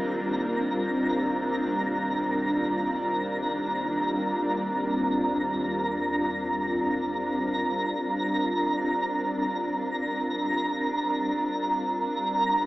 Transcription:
0.00 0.56 A#1 medium
0.00 4.51 D#3 medium
0.00 12.66 G3 medium
0.00 4.51 A#3 medium
0.00 12.66 C4 medium
0.00 12.01 D4 medium
0.00 12.66 F4 medium
0.00 12.66 A#4 medium
0.00 4.37 A#5 medium
0.59 4.36 C2 medium
4.38 8.17 D#2 medium
4.38 12.66 A#5 medium
8.23 11.99 G1 medium
12.02 12.66 A#1 medium
12.02 12.66 D4 medium

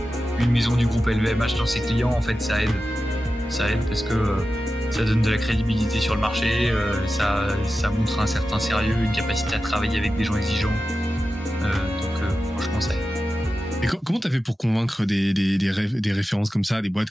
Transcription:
0.00 0.96 C#2 medium
0.00 0.95 C#3 medium
0.00 0.95 F3 medium
0.00 5.48 G#3 medium
0.00 0.96 D#4 medium
0.00 0.14 G#4 medium
0.00 0.95 G#4 medium
0.13 0.32 C4 medium
0.13 0.43 F#4 medium
0.13 shaker medium
0.28 shaker soft
0.41 0.60 C#4 medium
0.41 0.84 F4 medium
0.41 kick loud
0.41 clap medium
0.41 shaker soft
0.56 shaker soft
0.70 0.89 A#3 medium
0.70 shaker medium
0.84 shaker soft
0.97 5.49 C2 medium
0.97 5.47 C3 medium
0.97 5.47 D#3 medium
0.97 1.17 A#3 medium
0.97 10.00 A#3 medium
0.97 5.47 D#4 medium
0.97 kick loud
0.97 shaker soft
1.12 shaker soft
1.26 1.64 C4 medium
1.26 1.57 F#4 medium
1.26 shaker medium
1.40 shaker soft
1.55 2.12 A#4 loud
1.55 kick loud
1.55 shaker soft
1.69 shaker soft
1.83 2.20 A#3 medium
1.83 shaker medium
1.97 shaker soft
2.11 kick loud
2.11 shaker soft
2.26 shaker soft
2.40 2.59 C4 medium
2.40 2.70 G#4 medium
2.40 shaker medium
2.54 shaker soft
2.68 2.87 D#4 medium
2.68 3.25 C5 loud
2.68 kick loud
2.68 clap medium
2.68 shaker soft
2.82 shaker soft
2.96 3.15 C4 medium
2.96 shaker medium
3.11 shaker soft
3.25 3.44 A#3 medium
3.25 kick loud
3.25 shaker soft
3.39 shaker soft
3.54 3.91 C4 medium
3.54 3.85 F4 medium
3.54 shaker medium
3.68 shaker soft
3.82 4.42 G#4 loud
3.82 kick loud
3.82 shaker soft
3.96 shaker soft
4.10 4.47 A#3 medium
4.10 shaker medium
4.25 shaker soft
4.39 5.24 A#4 loud
4.39 kick loud
4.39 shaker soft
4.53 shaker soft
4.66 4.85 C4 medium
4.66 shaker medium
4.81 shaker soft
4.95 5.14 D#4 medium
4.95 kick loud
4.95 clap medium
4.95 shaker soft
5.10 shaker soft
5.23 5.42 C4 medium
5.23 shaker medium
5.38 shaker soft
5.51 10.02 C#2 medium
5.51 13.90 C#3 medium
5.51 10.00 F3 medium
5.51 5.70 A#3 medium
5.51 10.00 F4 medium
5.51 7.75 A#4 medium
5.51 kick loud
5.51 shaker soft
5.66 shaker soft
5.79 6.17 C4 medium
5.79 6.11 A#4 medium
5.79 shaker medium
5.94 shaker soft
6.08 6.68 C#5 loud
6.08 kick loud
6.08 shaker soft
6.23 shaker soft
6.36 6.74 A#3 medium
6.36 shaker medium
6.51 shaker soft
6.65 6.95 D#5 loud
6.65 kick loud
6.65 shaker soft
6.79 shaker soft
6.93 7.12 C4 medium
6.93 7.50 C#5 loud
6.93 shaker medium
7.08 shaker soft
7.21 7.40 C#4 medium
7.21 kick loud
7.21 clap medium
7.21 shaker soft
7.36 shaker soft
7.49 7.68 A#3 medium
7.49 shaker medium
7.64 shaker soft
7.78 7.96 A#3 loud
7.78 10.02 A#4 medium
7.78 kick loud
7.78 shaker soft
7.92 shaker soft
8.06 8.44 C4 medium
8.06 8.37 A#4 medium
8.06 shaker medium
8.20 shaker soft
8.35 8.94 C#5 loud
8.35 kick medium
8.35 shaker soft
8.49 shaker soft
8.63 9.00 A#3 medium
8.63 shaker medium
8.77 shaker soft
8.91 9.77 F5 loud
8.91 kick loud
8.91 shaker soft
9.06 shaker soft
9.19 9.38 C4 medium
9.19 shaker medium
9.34 shaker soft
9.48 9.66 C#4 medium
9.48 kick loud
9.48 clap medium
9.48 shaker soft
9.62 shaker soft
9.76 9.94 A#3 medium
9.76 shaker medium
9.90 shaker soft
10.04 13.90 D#2 medium
10.04 13.90 F#3 medium
10.04 10.23 A#3 loud
10.04 13.90 A#3 medium
10.04 13.90 D#4 medium
10.04 12.29 F#4 medium
10.04 kick loud
10.04 shaker soft
10.18 shaker soft
10.32 10.70 C4 medium
10.32 10.63 A#4 loud
10.32 shaker medium
10.47 shaker soft
10.61 11.18 C5 loud
10.61 kick medium
10.61 shaker soft
10.75 shaker soft
10.89 11.26 A#3 medium
10.89 shaker medium
11.03 shaker soft
11.17 kick medium
11.17 shaker soft
11.32 shaker soft
11.45 11.64 C4 medium
11.45 11.75 A#4 medium
11.45 shaker medium
11.60 shaker soft
11.74 11.93 C#4 medium
11.74 12.30 C#5 loud
11.74 kick loud
11.74 clap medium
11.74 shaker soft
11.88 shaker soft
12.02 12.21 A#3 medium
12.02 shaker medium
12.17 shaker soft
12.30 12.49 A#3 medium
12.30 13.90 G#4 medium
12.30 kick loud
12.30 shaker soft
12.44 shaker soft
12.58 12.96 C4 medium
12.58 12.89 F#4 loud
12.58 shaker medium
12.73 shaker soft
12.87 13.46 A#4 loud
12.87 kick loud
12.87 shaker soft
13.01 shaker soft
13.15 13.52 A#3 medium
13.15 shaker medium
13.30 shaker soft
13.44 13.90 F#4 loud
13.44 kick loud
13.44 shaker soft
13.58 shaker soft
13.71 13.90 C4 medium
13.71 shaker medium
13.86 shaker soft

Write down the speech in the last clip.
une maison du groupe LVMH dans ses clients, en fait, ça aide. Ça aide parce que ça donne de la crédibilité sur le marché, ça, ça montre un certain sérieux, une capacité à travailler avec des gens exigeants. donc, franchement, ça aide. Et comment t'as fait pour convaincre des, des, des, des, références comme ça, des boîtes